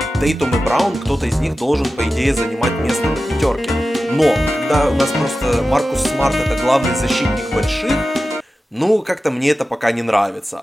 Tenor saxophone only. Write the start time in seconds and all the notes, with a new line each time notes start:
2.10 A3
2.37 A#3
2.63 A3
2.89 A#3
3.15 G3
3.57 A#3
3.67 A#3
4.21 D#4
4.74 C#4
5.53 C4
6.06 D#4
6.33 D#4
6.86 C4
7.39 A#3
7.64 D#4